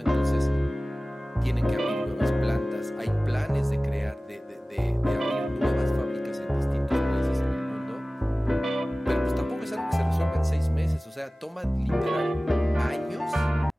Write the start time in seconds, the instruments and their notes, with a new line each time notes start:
0.06 analog synth bass C#2, grand piano C#3 G#3 D#4 F4 C5
1.36 analog synth bass A#1
1.62 grand piano C#3 G#3 D#4 F4 C5
1.78 clean electric guitar F4 C5 D#5
2.06 analog synth bass C2
2.20 analog synth bass C2, grand piano G#3 C#4 D#4 F4 C5
3.07 analog synth bass G#1
3.49 analog synth bass C#2
4.78 analog synth bass A#1
5.03 grand piano C#3 G#3 D#4 F4 C5
5.20 clean electric guitar F4 C5 D#5
5.48 analog synth bass C2
5.61 analog synth bass C2, grand piano G#3 C#4 D#4 F4 C5
6.49 analog synth bass C#2
6.90 analog synth bass C2, grand piano C3 G3 D4 E4 B4
8.21 analog synth bass A1
8.46 grand piano C3 G3 D4 E4 B4
8.63 clean electric guitar E4 B4 D5
8.91 analog synth bass B1
9.06 analog synth bass B1, grand piano G3 C4 D4 E4 B4
9.77 grand piano F#5 A5
9.92 analog synth bass E2, grand piano E5 G5
10.20 grand piano C5 E5
10.35 analog synth bass D#2
11.64 analog synth bass C2
11.89 grand piano D#3 A#3 F4 F#4 D5
11.99 grand piano G4
12.06 clean electric guitar F4 G4 D5
12.34 analog synth bass D2
12.47 analog synth bass D2, grand piano A#3 D#4 F4 G4 D5
12.75 horn section A#3 D4 F4
12.92 grand piano D5 F5
13.20 grand piano F5 A5
13.33 analog synth bass D2, horn section A#3 D4 F4
13.63 grand piano G5 A#5